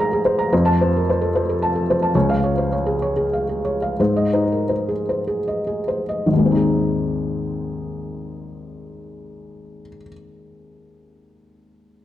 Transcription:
Already playing: G#2 D#4 G#4 A#4 C5
0.00 A#5
0.13 G#4
0.25 C5
0.39 A#5
0.53 F2 C5
0.65 A5
0.81 C5
0.96 A#4
1.09 C5
1.22 A4
1.35 C5
1.49 A4
1.62 A5
1.75 A4
1.90 C5
2.02 A5
2.15 C#2 C#5
2.29 F5
2.44 C#5
2.58 C5
2.72 C#5
2.86 G#4
3.02 C#5
3.16 G#4
3.33 F5
3.49 G#4
3.65 C#5
3.82 F5
3.99 G#2 C5
4.16 D#5
4.33 D#4 C5
4.52 A#4
4.69 C5
4.88 G#4
5.09 C5
5.27 G#4
5.48 D#5
5.67 G#4
5.88 C5
6.09 D#5
6.26 G#1
6.33 D#2
6.39 G#3
6.46 C4
6.52 D#4
6.57 G#4

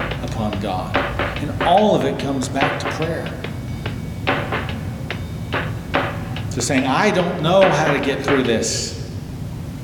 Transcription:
0.11 kick, closed hi-hat, shaker
0.34 triangle, shaker
0.53 kick, closed hi-hat, shaker
0.76 shaker
0.94 snare, closed hi-hat, shaker
1.18 snare, shaker
1.36 closed hi-hat, shaker
1.59 snare, shaker
1.78 closed hi-hat, shaker
2.01 kick, shaker
2.20 closed hi-hat, triangle, shaker
2.43 kick, shaker
2.61 snare, closed hi-hat, shaker
2.85 snare, shaker
3.02 closed hi-hat, triangle, shaker
3.26 closed hi-hat, shaker
3.44 kick, closed hi-hat, shaker
3.68 triangle, shaker
3.86 kick, closed hi-hat, shaker
4.11 shaker
4.27 snare, closed hi-hat
4.52 snare, shaker
4.69 closed hi-hat, shaker
4.93 shaker
5.10 kick, closed hi-hat, triangle, shaker
5.35 shaker
5.53 snare, closed hi-hat, shaker
5.77 shaker
5.94 snare, closed hi-hat, shaker
6.17 shaker
6.36 closed hi-hat, shaker
6.59 kick, shaker
6.78 kick, closed hi-hat, shaker
7.01 triangle, shaker
7.20 kick, closed hi-hat, shaker
7.43 shaker
7.61 snare, closed hi-hat, shaker
7.85 snare, shaker
8.03 closed hi-hat, shaker
8.27 snare, shaker
8.45 closed hi-hat, shaker

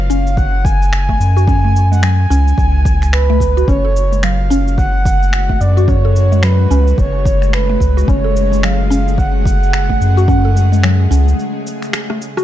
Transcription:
Already playing: F#1 F5
0.10 C#4, cabasa
0.27 cabasa
0.37 F#5, kick, cabasa
0.64 G#5, kick, cabasa
0.82 cabasa
0.93 finger snap, cabasa
1.09 A3, kick
1.20 F#2, cabasa
1.37 F#4, cabasa
1.47 C#4 G#5, kick, cabasa
1.65 A3
1.76 cabasa
1.92 G#3 F#5, cabasa
2.02 F#3 G#5, finger snap, cabasa
2.30 C#2 C#4, cabasa
2.48 cabasa
2.58 C#2, kick, cabasa
2.85 kick, cabasa
3.02 finger snap, cabasa
3.13 B4, finger snap, cabasa
3.30 A3
3.40 kick, cabasa
3.57 F#4, cabasa
3.68 F#1 C#3 G#3 A3 C#4 F#4 C#5, kick, cabasa
3.85 A4
3.96 cabasa
4.12 G#3, cabasa
4.23 F#3 F5, finger snap, cabasa
4.50 C#4, cabasa
4.68 cabasa
4.78 F#5, kick, cabasa
5.05 kick, cabasa
5.23 cabasa
5.33 finger snap, cabasa
5.49 A3, kick
5.61 F#2 D5, cabasa
5.77 F#4, cabasa
5.88 C#4 C#5, kick, cabasa
6.05 A4
6.16 cabasa
6.32 G#3, cabasa
6.43 F#3 B4, finger snap, cabasa
6.71 C#2 C#4, cabasa
6.87 cabasa
6.98 F#1 C#5, kick, cabasa
7.25 kick, cabasa
7.42 finger snap, cabasa
7.53 B4, finger snap, cabasa
7.70 A3
7.80 C#2, kick, cabasa
7.97 F#4, cabasa
8.08 F#1 C#4 G#4 C#5, kick, cabasa
8.24 A4
8.36 cabasa
8.52 G#3, cabasa
8.63 F#3 F5, finger snap, cabasa
8.90 C#4, cabasa
9.08 cabasa
9.18 F#5, kick, cabasa
9.45 kick, cabasa
9.63 cabasa
9.73 finger snap, cabasa
9.89 A3, kick
10.01 F#2, cabasa
10.17 F#4, cabasa
10.28 C#4, kick, cabasa
10.45 A4
10.57 cabasa
10.72 G#3, cabasa
10.83 F#3, finger snap, cabasa
11.11 C#2 C#4, cabasa
11.28 cabasa
11.39 cabasa
11.67 cabasa
11.82 finger snap, cabasa
11.93 finger snap, cross-stick, cabasa
12.10 A3, cross-stick
12.22 cabasa
12.37 F#4, cross-stick, cabasa

